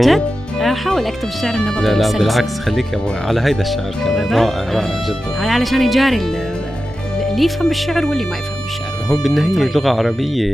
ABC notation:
X:1
M:4/4
L:1/16
Q:1/4=139
K:Gmix
V:1 name="Fiddle"
z4 B4 c3 e3 d2- | d2 d8 z6 | z4 B4 c3 e e4 | d4 B4 A6 z2 |
d16- | d16 |]
V:2 name="Twelve-string acoustic guitar"
[G,,D,G,B,DG]2 [G,B,DG]2 [G,,D,G,B,DG]2 [G,B,DG]2 [C,G,CEG] [CEG] [G,CEG]2 [C,G,CEG]2 [G,B,DG] [G,B,DG] | [G,,D,G,B,DG]2 [G,B,DG]2 [G,,D,G,B,DG]2 [G,B,DG]2 [F,CDA] [CDA] [F,CDA]2 [F,CDA]2 [F,CDA] [CDA] | [G,,D,G,B,DG]2 [G,B,DG]2 [G,,D,G,B,DG]2 [G,B,DG]2 [C,G,CEG] [CEG] [G,CEG]2 [C,G,CEG]2 [G,B,DG] [G,B,DG] | [G,,D,G,B,DG]2 [G,B,DG]2 [G,,D,G,B,DG]2 [G,B,D]2 [F,CDA] [CDA] [F,CDA]2 [F,CDA]2 [F,CDA] [CDA] |
[G,,D,G,B,DG]16- | [G,,D,G,B,DG]16 |]
V:3 name="Fingered electric bass" clef=bass
G,,,4 D,,4 C,,4 G,,2 G,,,2 | G,,,4 D,,4 F,,,4 C,,2 D,,2 | G,,,4 D,,4 C,,4 A,,,2 G,,,2 | G,,,4 C,,4 F,,,2 B,,,2 A,,,2 G,,,2 |
G,,,16- | G,,,16 |]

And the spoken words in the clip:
جد؟ أحاول أكتب الشعر النبطي لا لا بالعكس. خليك على هيدا الشعر كمان؟ رائع آه. رائع جدا علشان يجاري ال- اللي يفهم بالشعر واللي ما يفهم بالشعر هو بالنهاية طيب. لغة عربية